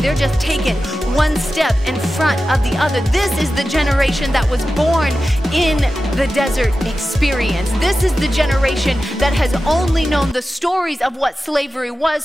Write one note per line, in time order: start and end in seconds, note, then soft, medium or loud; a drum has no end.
0.00 0.32 F#1 medium
0.00 1.08 B3 medium
0.00 3.80 F#4 medium
0.00 3.59 C#5 loud
0.07 snare loud
0.07 closed hi-hat medium
0.07 mid tom medium
0.07 shaker soft
0.16 snare loud
0.16 closed hi-hat medium
0.16 closed hi-hat loud
0.16 mid tom medium
0.25 snare loud
0.25 closed hi-hat medium
0.25 mid tom medium
0.25 shaker soft
0.33 0.83 F#1 loud
0.33 3.03 F#3 medium
0.33 3.03 C#4 medium
0.33 0.38 F#4 medium
0.33 3.03 G#4 medium
0.33 kick loud
0.33 closed hi-hat medium
0.33 ride medium
0.33 shaker medium
0.42 snare medium
0.50 0.58 F#4 loud
0.50 4.14 G#5 medium
0.50 closed hi-hat loud
0.50 closed hi-hat medium
0.50 shaker soft
0.59 snare medium
0.67 0.79 F#4 medium
0.67 snare loud
0.67 closed hi-hat medium
0.67 ride medium
0.67 shaker soft
0.84 snare medium
0.84 closed hi-hat loud
0.84 open hi-hat medium
0.93 snare medium
0.93 snare soft
1.01 1.51 E1 medium
1.01 1.09 F#4 medium
1.01 closed hi-hat medium
1.01 ride medium
1.01 shaker soft
1.18 1.26 F#5 medium
1.18 kick loud
1.18 closed hi-hat medium
1.18 closed hi-hat loud
1.18 shaker soft
1.27 shaker medium
1.36 1.47 F#5 medium
1.36 snare loud
1.36 closed hi-hat medium
1.36 ride medium
1.36 shaker soft
1.52 closed hi-hat medium
1.61 shaker soft
1.69 1.74 C#5 medium
1.69 kick loud
1.69 closed hi-hat medium
1.69 ride medium
1.69 shaker soft
1.86 2.71 F#2 loud
1.86 1.94 F#4 medium
1.86 closed hi-hat medium
1.86 closed hi-hat loud
1.86 shaker soft
1.95 snare medium
2.03 2.15 F#4 medium
2.03 snare loud
2.03 closed hi-hat medium
2.03 ride medium
2.03 shaker soft
2.12 snare medium
2.20 closed hi-hat medium
2.29 snare soft
2.29 closed hi-hat soft
2.37 2.46 F#4 medium
2.37 closed hi-hat loud
2.37 closed hi-hat medium
2.37 ride medium
2.37 shaker soft
2.55 2.63 F#5 medium
2.55 kick loud
2.55 closed hi-hat medium
2.55 shaker soft
2.63 snare soft
2.63 shaker medium
2.72 3.05 F#2 loud
2.72 2.80 F#4 medium
2.72 snare loud
2.72 closed hi-hat medium
2.72 ride medium
2.72 shaker soft
2.89 closed hi-hat medium
2.97 closed hi-hat soft
2.97 shaker soft
3.06 3.56 D2 loud
3.06 5.76 D3 medium
3.06 10.31 A3 medium
3.06 5.79 D4 medium
3.06 8.47 E4 medium
3.06 3.11 F#4 medium
3.06 kick loud
3.06 closed hi-hat medium
3.06 ride medium
3.06 shaker soft
3.12 9.43 A4 medium
3.12 snare medium
3.23 3.31 F#4 loud
3.23 closed hi-hat medium
3.23 shaker soft
3.32 snare medium
3.40 3.52 F#4 medium
3.40 snare loud
3.40 closed hi-hat medium
3.40 ride medium
3.40 shaker soft
3.57 snare loud
3.57 snare soft
3.57 closed hi-hat medium
3.62 9.49 E5 medium
3.62 snare soft
3.74 4.24 A1 loud
3.74 3.82 F#4 medium
3.74 closed hi-hat medium
3.74 ride medium
3.74 shaker soft
3.82 snare loud
3.82 closed hi-hat medium
3.91 3.99 F#5 medium
3.91 kick loud
3.91 closed hi-hat medium
3.91 shaker soft
4.00 closed hi-hat medium
4.00 shaker medium
4.08 4.20 F#5 medium
4.08 snare loud
4.08 closed hi-hat medium
4.08 ride medium
4.08 shaker soft
4.25 4.75 F#1 medium
4.25 closed hi-hat medium
4.34 shaker soft
4.42 4.47 D5 medium
4.42 kick loud
4.42 closed hi-hat medium
4.42 ride medium
4.42 shaker soft
4.59 4.67 F#4 medium
4.59 closed hi-hat medium
4.59 shaker soft
4.68 snare medium
4.76 5.26 D2 loud
4.76 4.88 F#4 medium
4.76 snare loud
4.76 closed hi-hat medium
4.76 ride medium
4.76 shaker soft
4.84 snare medium
4.93 closed hi-hat medium
5.02 snare soft
5.02 closed hi-hat soft
5.10 5.18 F#4 medium
5.10 closed hi-hat medium
5.10 ride medium
5.10 shaker soft
5.18 snare medium
5.28 5.35 F#5 medium
5.28 kick loud
5.28 closed hi-hat medium
5.28 shaker soft
5.36 shaker medium
5.44 5.60 D2 loud
5.44 5.52 F#5 medium
5.44 snare loud
5.44 closed hi-hat medium
5.44 ride medium
5.44 shaker soft
5.62 5.77 F#1 medium
5.62 closed hi-hat medium
5.70 closed hi-hat soft
5.70 shaker soft
5.78 6.29 A1 loud
5.78 5.83 F#4 medium
5.78 8.49 B4 medium
5.78 kick loud
5.78 closed hi-hat medium
5.78 ride medium
5.78 shaker medium
5.87 snare medium
5.95 6.03 F#4 loud
5.95 closed hi-hat medium
5.95 shaker soft
6.04 snare medium
6.13 6.24 F#4 medium
6.13 snare loud
6.13 closed hi-hat medium
6.13 ride medium
6.13 shaker medium
6.29 9.51 B5 medium
6.29 snare soft
6.29 closed hi-hat medium
6.29 open hi-hat medium
6.38 snare soft
6.46 6.97 E1 loud
6.46 6.55 F#4 medium
6.46 closed hi-hat loud
6.46 closed hi-hat medium
6.46 ride medium
6.46 shaker medium
6.64 6.72 F#5 medium
6.64 kick loud
6.64 closed hi-hat medium
6.64 shaker soft
6.72 shaker medium
6.81 6.93 F#5 medium
6.81 snare loud
6.81 closed hi-hat medium
6.81 ride medium
6.81 shaker soft
6.98 closed hi-hat medium
7.07 shaker soft
7.15 7.20 C#5 medium
7.15 kick loud
7.15 closed hi-hat loud
7.15 closed hi-hat medium
7.15 ride medium
7.15 shaker medium
7.32 8.16 A1 loud
7.32 7.40 F#4 medium
7.32 closed hi-hat medium
7.32 shaker soft
7.41 snare medium
7.49 7.61 F#4 medium
7.49 snare loud
7.49 closed hi-hat medium
7.49 ride medium
7.49 shaker medium
7.57 snare medium
7.66 closed hi-hat medium
7.74 snare soft
7.74 closed hi-hat soft
7.83 7.91 F#4 medium
7.83 closed hi-hat medium
7.83 closed hi-hat loud
7.83 ride medium
7.83 shaker medium
8.00 8.08 F#5 medium
8.00 kick loud
8.00 closed hi-hat medium
8.00 shaker soft
8.09 snare soft
8.09 shaker medium
8.17 8.50 A1 loud
8.17 8.25 F#4 medium
8.17 snare loud
8.17 closed hi-hat medium
8.17 ride medium
8.17 shaker medium
8.34 closed hi-hat medium
8.43 closed hi-hat soft
8.43 shaker soft
8.51 9.01 B1 loud
8.51 10.31 B3 medium
8.51 10.31 D4 medium
8.51 8.56 F#4 medium
8.51 kick loud
8.51 closed hi-hat medium
8.51 closed hi-hat loud
8.51 ride medium
8.51 shaker medium
8.60 10.31 F#4 medium
8.60 snare medium
8.68 8.76 F#4 loud
8.68 closed hi-hat medium
8.68 shaker soft
8.77 snare medium
8.85 8.97 F#4 medium
8.85 snare loud
8.85 closed hi-hat medium
8.85 ride medium
8.85 shaker medium
9.01 10.31 C#5 medium
9.01 snare soft
9.01 closed hi-hat loud
9.01 open hi-hat medium
9.11 snare soft
9.20 9.69 A1 loud
9.20 9.27 F#4 medium
9.20 closed hi-hat medium
9.20 ride medium
9.20 shaker soft
9.37 9.44 F#5 medium
9.37 kick loud
9.37 closed hi-hat loud
9.37 closed hi-hat medium
9.37 shaker soft
9.45 shaker medium
9.54 9.65 F#5 medium
9.54 snare loud
9.54 closed hi-hat medium
9.54 ride medium
9.54 shaker medium
9.70 10.04 D2 loud
9.70 closed hi-hat medium
9.70 closed hi-hat loud
9.79 shaker soft
9.88 9.92 D5 medium
9.88 kick loud
9.88 closed hi-hat medium
9.88 closed hi-hat loud
9.88 ride medium
9.88 shaker medium
10.05 10.31 B1 loud
10.05 10.13 F#4 medium
10.05 closed hi-hat loud
10.05 closed hi-hat medium
10.05 shaker soft
10.13 snare medium
10.22 10.31 F#4 medium
10.22 snare loud
10.22 closed hi-hat medium
10.22 ride medium
10.22 shaker medium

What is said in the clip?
They're just taking one step in front of the other. This is the generation that was born born in the desert experience. This is the generation that has only known the stories of what slavery was.